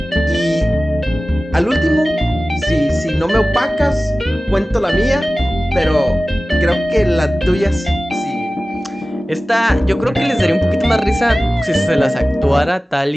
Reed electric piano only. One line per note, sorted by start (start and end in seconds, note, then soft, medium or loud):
0.00 0.14 F3 medium
0.00 0.16 G#3 medium
0.00 0.15 C4 soft
0.00 0.16 D#4 medium
0.00 0.16 G4 medium
0.16 0.56 F3 medium
0.16 0.56 A3 medium
0.16 0.56 C4 medium
0.16 0.56 D4 medium
0.16 0.56 A4 medium
0.61 1.02 D3 medium
0.61 1.01 F3 medium
0.61 1.01 A3 medium
0.61 1.02 C4 medium
0.61 1.02 A4 medium
1.07 1.75 F3 medium
1.07 1.75 A3 medium
1.07 1.75 C4 medium
1.07 1.74 D4 soft
1.07 1.75 G#4 medium
1.75 2.16 F3 medium
1.75 2.15 A#3 medium
1.75 2.15 D4 medium
1.75 2.15 D#4 medium
1.75 2.15 G4 medium
2.20 2.61 F3 medium
2.20 2.60 A#3 medium
2.20 2.61 D4 medium
2.20 2.61 D#4 medium
2.20 2.61 F4 medium
2.66 3.34 F3 medium
2.66 3.33 A#3 soft
2.66 3.33 D#4 soft
2.66 3.34 F4 medium
2.66 3.33 G4 medium
3.34 3.74 G#3 medium
3.34 3.74 A#3 medium
3.34 3.74 C4 medium
3.34 3.74 D#4 medium
3.34 3.74 G4 medium
3.80 4.20 G#3 medium
3.80 4.20 A#3 medium
3.80 4.20 C4 medium
3.80 4.20 D#4 soft
3.80 4.20 G4 medium
4.26 4.92 G#3 medium
4.26 4.94 A#3 medium
4.26 4.92 C4 soft
4.26 4.92 D#4 medium
4.26 4.94 A#4 medium
4.93 5.33 F3 medium
4.93 5.33 G#3 medium
4.93 5.33 C4 medium
4.93 5.33 D#4 medium
4.93 5.33 G4 medium
5.39 5.79 F3 medium
5.39 5.79 G#3 medium
5.39 5.79 C4 medium
5.39 5.79 D#4 medium
5.39 5.79 G4 medium
5.83 6.50 F3 medium
5.83 6.51 G#3 medium
5.83 6.50 C4 medium
5.83 6.51 D#4 medium
5.83 6.52 G#4 medium
6.51 6.92 F3 medium
6.51 6.92 A3 medium
6.51 6.92 C4 medium
6.51 6.92 D4 medium
6.51 6.92 F4 medium
6.97 7.38 D3 medium
6.97 7.38 F3 medium
6.97 7.38 A3 medium
6.97 7.38 C4 medium
6.97 7.38 F4 medium
7.43 8.11 F3 medium
7.43 8.11 A3 medium
7.43 8.11 C4 medium
7.43 8.10 D4 medium
7.43 8.10 F4 medium
8.11 8.51 G3 medium
8.11 8.51 A#3 medium
8.11 8.51 D4 medium
8.11 8.51 D#4 medium
8.11 8.51 F4 medium
8.57 8.97 G3 medium
8.57 8.97 A#3 medium
8.57 8.97 D4 medium
8.57 8.97 D#4 medium
8.57 8.97 F4 medium
9.01 9.69 G3 medium
9.01 9.70 A#3 medium
9.01 9.68 D4 medium
9.01 9.69 D#4 medium
9.01 9.70 F4 medium
9.69 10.10 G3 medium
9.69 10.10 C4 medium
9.69 10.10 D4 medium
9.69 10.10 D#4 medium
9.69 10.10 A#4 medium
10.16 10.56 G3 medium
10.16 10.56 C4 medium
10.16 10.56 D4 medium
10.16 10.56 D#4 medium
10.16 10.56 A#4 medium
10.61 11.42 G3 medium
10.61 11.42 C4 medium
10.61 11.42 D4 medium
10.61 11.42 D#4 medium
10.61 11.42 A#4 medium
11.74 12.15 G3 medium
11.74 12.15 A#3 medium
11.74 12.15 C4 medium
11.74 12.15 D#4 medium
11.74 12.15 A#4 medium
12.20 12.70 G3 medium
12.20 12.70 A#3 medium
12.20 12.70 C4 medium
12.20 12.70 D#4 medium
12.20 12.70 A#4 medium
12.42 12.70 G5 medium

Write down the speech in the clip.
y al último, si, si no me opacas, cuento la mía, pero creo que la tuya sigue. Esta, yo creo que les daría un poquito más risa si se las actuara tal